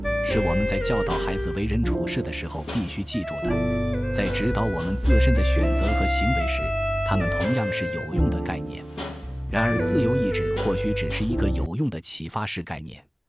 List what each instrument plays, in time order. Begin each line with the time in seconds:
Already playing: grand piano G3 C4 D4 A#4
0.04 upright bass A1, clarinet D5
0.28 upright bass F1, grand piano C4 G4, clarinet C5, brush sweep, snare
0.81 clarinet A#4
1.07 clarinet G4, snare, hi-hat pedal
1.36 upright bass A#1
1.62 upright bass C2
1.83 grand piano F3 D4
1.88 upright bass D2, grand piano E4, brush sweep
1.95 grand piano C5
2.67 snare, hi-hat pedal
3.12 clarinet D#5
3.24 clarinet E5
3.42 upright bass G1, grand piano B2 F3
3.46 grand piano E4, clarinet D5, brush sweep
3.53 grand piano A4
3.94 clarinet B4
4.03 clarinet C5
4.25 snare, hi-hat pedal
4.29 clarinet B4
4.50 upright bass A1
4.76 upright bass B1, snare
5.03 upright bass C2, brush sweep, snare
5.09 clarinet C5
5.37 clarinet D5
5.56 grand piano E3 C4 D4
5.62 grand piano C5, clarinet E5
5.83 snare, hi-hat pedal
5.88 clarinet F5
6.41 clarinet E5
6.60 upright bass G1, brush sweep
7.13 grand piano C4 A4
7.21 clarinet D5
7.38 upright bass A2, snare, hi-hat pedal
7.44 clarinet C5
8.12 grand piano F3
8.16 upright bass D2, grand piano C4 D4, brush sweep
8.23 grand piano A4
8.97 snare, hi-hat pedal
9.22 upright bass C2
9.49 upright bass G#1
9.56 clarinet D5
9.71 grand piano F3 B3
9.76 upright bass G1, grand piano E4, clarinet B4, brush sweep
9.81 grand piano A4
10.32 clarinet A4
10.56 clarinet B4, snare, hi-hat pedal
11.09 snare
11.30 grand piano E3 C4
11.35 upright bass C2, grand piano D4, brush sweep
11.40 grand piano D5